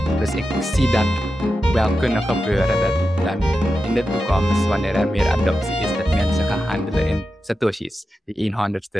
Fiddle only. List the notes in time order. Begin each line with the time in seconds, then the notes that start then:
0.08 C#5
0.18 D#5
0.28 F5
0.40 D#5
0.51 F5
0.64 D#5
0.73 C5
1.63 A#4
1.76 C5
1.87 C#5
1.98 D#5
2.10 F5
2.22 G5
2.31 F5
2.44 D#5
2.54 C#5
3.41 A#4
3.54 C5
3.64 C#5
3.76 D#5
3.85 F5
3.97 D#5
4.09 F5
4.20 D#5
4.30 C5
5.19 A#4
5.31 C5
5.41 C#5
5.52 D#5
5.62 F5
5.84 D#5
5.95 C#5
6.05 D#5
6.13 F5
6.20 D#5
6.93 D#5